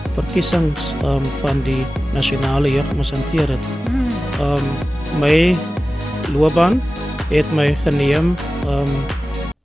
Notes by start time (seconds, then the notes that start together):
0.05 G#1 F#3 A#3 C#4 A#4 C#5 F#5 C#6, kick
0.29 open hi-hat
0.41 G#1 F#3 A#3 C#4 A#4 C#5
0.53 kick, clap
0.77 G#1 F#3 A#3 C#4 A#4 E5, clap, open hi-hat
1.01 kick
1.25 G#1 F#3 A#3 C#4 A#4 E5, open hi-hat
1.48 kick, clap
1.60 G#1 F#3 A#3 C#4 A#4 C#5
1.72 open hi-hat
1.96 G#1 E3 G#3 C#4 G#4 C#5 E5, kick
2.20 open hi-hat
2.32 G#1 E3 G#3 C#4 G#4 C#5
2.44 kick, clap
2.67 G#1 E3 G#3 C#4 G#4 E5, open hi-hat
2.91 kick
3.15 G#1 E3 G#3 C#4 G#4 E5, open hi-hat
3.39 kick, clap
3.51 G#2 E3 G#3 C#4 G#4 C#5
3.63 open hi-hat
3.86 G#1 F#3 B3 D#4 B4 D#5 F#5 D#6, kick
4.10 open hi-hat
4.22 G#1 F#3 B3 D#4 B4 D#5
4.34 kick, clap
4.58 G#1 F#3 B3 D#4 B4 G#5, clap, open hi-hat
4.82 kick
5.06 G#1 F#3 B3 D#4 B4 G#5, open hi-hat
5.29 kick, clap
5.41 G#2 F#3 B3 D#4 B4 D#5
5.53 open hi-hat
5.77 G#1 G#3 B3 D#4 B4 D#5 G#5 D#6, kick
6.01 open hi-hat
6.13 G#1 G#3 B3 D#4 B4 D#5
6.25 kick, clap
6.48 G#1 G#3 B3 D#4 B4 G#5, open hi-hat
6.72 kick
6.96 G#1 G#3 B3 D#4 B4 G#5, open hi-hat
7.20 kick, clap
7.32 G#2 G#3 B3 D#4 B4 D#5
7.44 open hi-hat
7.67 G#1 F#3 A#3 C#4 A#4 C#5 F#5 C#6, kick
7.91 open hi-hat
8.03 G#1 F#3 A#3 C#4 A#4 C#5
8.15 kick, clap
8.39 G#1 F#3 A#3 C#4 A#4 E5, clap, open hi-hat
8.63 kick
8.86 G#1 F#3 A#3 C#4 A#4 E5, open hi-hat
9.10 kick, clap
9.22 G#1 F#3 A#3 C#4 A#4 C#5
9.34 open hi-hat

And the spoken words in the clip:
verkiesings um, van die nasionale jeug moes hanteer het. Mm. Um, my loopbaan het my geneem um,